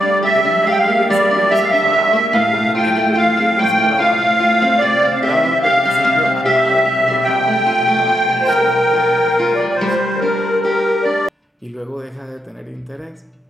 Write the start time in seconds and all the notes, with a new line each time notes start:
Already playing: G3 G4 D5
0.02 D4
0.23 G4 E5
0.45 D4
0.66 G4 F5
0.71 G5
0.79 F5
0.88 A#3
1.09 G3 D5
1.31 D4
1.50 G4 E5
1.63 F5
1.71 D4 E5
1.93 G4
2.13 A#3
2.33 A2 F5
2.53 A3
2.75 F4 G5
2.95 A3
3.11 G5
3.15 F4 F5
3.37 C4
3.58 A2 G5
3.77 A3
3.98 F4 F5
4.19 A3
4.40 F4
4.62 C4
4.79 C3 D5
5.03 C4
5.13 F5
5.21 G4 E5
5.44 C4
5.62 G4 F5
5.85 G3
6.05 C3
6.25 C4
6.34 F5
6.44 G4 E5
6.65 C4
6.85 G4
7.08 G3
7.23 F2 G5
7.47 A3
7.66 F4
7.87 A3
8.07 F4
8.30 G3
8.41 C5
8.48 F2 A#4
8.93 F4
9.39 F4
9.55 D5
9.61 G3
9.69 D5
9.76 C5
9.81 G3
10.19 D4 A#4
10.61 G4 A#4
11.03 D4 D5